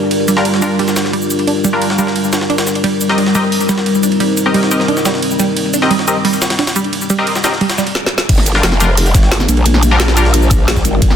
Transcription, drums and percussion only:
0.11 ride medium
0.28 ride medium
0.28 cabasa medium
0.37 snare soft
0.45 ride medium
0.54 snare soft
0.62 ride medium
0.62 cabasa medium
0.79 ride medium
0.88 snare soft
0.88 cabasa soft
0.96 snare loud
0.96 ride medium
0.96 cabasa medium
1.05 snare soft
1.13 ride medium
1.22 cabasa soft
1.30 ride medium
1.30 cabasa medium
1.39 ride soft
1.47 ride medium
1.64 ride medium
1.64 cabasa medium
1.82 ride medium
1.90 snare medium
1.99 ride medium
1.99 cabasa medium
2.07 snare soft
2.16 ride medium
2.24 cabasa soft
2.33 snare loud
2.33 ride medium
2.33 cabasa medium
2.41 snare soft
2.50 ride medium
2.58 snare loud
2.58 ride medium
2.58 cabasa soft
2.67 snare soft
2.67 cabasa medium
2.75 ride medium
2.84 ride medium
3.01 ride medium
3.01 cabasa medium
3.09 snare soft
3.18 ride medium
3.26 snare soft
3.35 ride medium
3.35 cabasa medium
3.52 open hi-hat medium
3.60 ride soft
3.60 cabasa soft
3.69 snare soft
3.69 ride medium
3.69 cabasa medium
3.78 snare medium
3.86 ride medium
3.95 cabasa soft
4.03 ride medium
4.03 cabasa medium
4.12 ride soft
4.20 ride medium
4.37 ride medium
4.37 cabasa medium
4.54 ride medium
4.63 snare medium
4.71 ride medium
4.71 cabasa medium
4.80 snare soft
4.88 ride medium
4.97 snare soft
4.97 cabasa soft
5.05 snare loud
5.05 ride medium
5.05 cabasa medium
5.14 snare soft
5.22 ride medium
5.31 cabasa soft
5.39 ride medium
5.39 cabasa medium
5.57 ride medium
5.74 ride medium
5.74 cabasa medium
5.82 snare soft
5.91 ride medium
5.99 snare soft
6.08 ride medium
6.08 cabasa medium
6.25 open hi-hat medium
6.33 ride soft
6.33 cabasa soft
6.42 snare loud
6.42 ride medium
6.42 cabasa medium
6.50 snare loud
6.50 ride medium
6.59 snare loud
6.59 ride medium
6.67 snare loud
6.67 ride medium
6.67 cabasa soft
6.76 ride medium
6.76 cabasa medium
6.84 ride soft
6.93 ride medium
7.01 cabasa soft
7.10 ride medium
7.10 cabasa medium
7.27 ride medium
7.35 snare medium
7.35 cabasa soft
7.44 snare loud
7.44 ride medium
7.44 cabasa medium
7.52 snare soft
7.61 ride medium
7.70 snare loud
7.70 ride medium
7.70 cabasa soft
7.78 snare soft
7.78 cabasa medium
7.87 ride medium
7.95 snare medium
8.06 snare medium
8.18 snare loud
8.29 kick loud
8.29 closed hi-hat loud
8.29 ride medium
8.29 crash loud
8.38 snare medium
8.46 closed hi-hat medium
8.46 ride medium
8.46 cabasa medium
8.55 snare soft
8.63 snare loud
8.63 closed hi-hat loud
8.63 ride medium
8.72 snare soft
8.80 closed hi-hat medium
8.80 ride medium
8.80 cabasa medium
8.97 closed hi-hat loud
8.97 open hi-hat medium
9.06 ride soft
9.06 cabasa soft
9.14 kick loud
9.14 snare soft
9.14 closed hi-hat medium
9.14 ride medium
9.14 cabasa medium
9.23 snare medium
9.31 snare loud
9.31 closed hi-hat loud
9.31 ride medium
9.40 snare medium
9.40 cabasa soft
9.48 closed hi-hat medium
9.48 ride medium
9.48 cabasa medium
9.57 ride soft
9.66 closed hi-hat medium
9.66 ride medium
9.74 snare soft
9.83 closed hi-hat medium
9.83 ride medium
9.83 cabasa medium
10.00 snare loud
10.00 closed hi-hat medium
10.00 ride medium
10.08 snare medium
10.08 snare soft
10.17 closed hi-hat medium
10.17 ride medium
10.17 cabasa medium
10.25 snare soft
10.34 closed hi-hat loud
10.34 ride medium
10.42 cabasa soft
10.51 kick loud
10.51 closed hi-hat medium
10.51 ride medium
10.51 cabasa medium
10.68 snare loud
10.68 closed hi-hat medium
10.68 ride medium
10.76 kick medium
10.76 snare soft
10.76 cabasa soft
10.85 closed hi-hat medium
10.85 ride medium
10.85 cabasa medium
11.02 kick loud
11.02 closed hi-hat medium
11.02 ride medium
11.11 snare soft

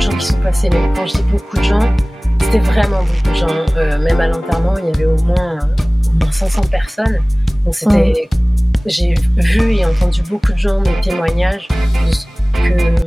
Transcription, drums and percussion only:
0.11 floor tom medium
0.11 cabasa medium
0.30 kick loud
0.30 cabasa medium
0.53 cabasa soft
0.72 kick medium
0.72 closed hi-hat medium
0.72 cabasa soft
0.95 cabasa medium
1.14 kick loud
1.14 cross-stick medium
1.14 cabasa medium
1.38 cabasa soft
1.56 kick medium
1.56 closed hi-hat medium
1.56 cabasa soft
1.80 cabasa medium
1.99 kick loud
1.99 cabasa medium
2.22 cabasa soft
2.40 kick medium
2.40 closed hi-hat medium
2.40 cabasa soft
2.65 cabasa medium
2.83 kick loud
2.83 cross-stick loud
2.83 cabasa medium
2.83 long guiro medium
3.07 cabasa medium
3.25 kick medium
3.25 closed hi-hat medium
3.25 cabasa soft
3.48 cabasa medium
3.68 kick loud
3.68 cabasa medium
3.91 cabasa soft
4.09 kick loud
4.09 closed hi-hat medium
4.09 cabasa soft
4.33 cabasa medium
4.52 kick loud
4.52 cross-stick loud
4.52 cabasa medium
4.75 cabasa medium
4.94 kick medium
4.94 closed hi-hat medium
4.94 cabasa soft
5.18 cabasa medium
5.37 kick loud
5.37 cabasa medium
5.60 cabasa soft
5.78 kick medium
5.78 cross-stick medium
5.78 closed hi-hat medium
5.78 cabasa soft
6.04 cabasa medium
6.21 kick loud
6.21 cross-stick loud
6.21 cabasa medium
6.21 long guiro medium
6.46 cabasa medium
6.63 kick medium
6.63 closed hi-hat medium
6.63 cabasa soft
6.88 cabasa medium
7.06 kick medium
7.06 cabasa medium
7.30 cabasa soft
7.47 kick medium
7.47 closed hi-hat medium
7.47 cabasa medium
7.72 cabasa medium
7.90 kick loud
7.90 cross-stick medium
7.90 cabasa medium
8.15 cabasa medium
8.31 kick medium
8.31 closed hi-hat medium
8.31 cabasa soft
8.57 cabasa medium
8.75 kick loud
8.75 cabasa medium
8.99 cabasa soft
9.16 kick medium
9.16 closed hi-hat medium
9.16 cabasa soft
9.41 cabasa medium
9.59 kick loud
9.59 cross-stick loud
9.59 cabasa medium
9.59 long guiro medium
9.83 cabasa medium
10.01 kick medium
10.01 closed hi-hat medium
10.01 cabasa soft
10.25 cabasa medium
10.44 kick loud
10.44 cabasa medium
10.68 cabasa soft
10.85 kick loud
10.85 closed hi-hat medium
10.85 cabasa soft
11.10 cabasa medium
11.28 kick medium
11.28 cross-stick loud
11.28 cabasa medium
11.52 cabasa soft
11.70 kick medium
11.70 open hi-hat medium
11.70 cabasa soft
11.94 cabasa medium
12.13 kick loud
12.13 cabasa medium
12.36 cabasa soft
12.55 cabasa soft
12.79 cabasa medium
12.97 kick loud
12.97 cabasa medium
12.97 long guiro medium

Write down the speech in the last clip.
gens qui sont passés, mais quand je dis beaucoup de gens, c'était vraiment beaucoup de gens. Euh, même à l'enterrement, il y avait au moins, euh, au moins 500 personnes. Donc c'était, j'ai vu et entendu beaucoup de gens, des témoignages de ce que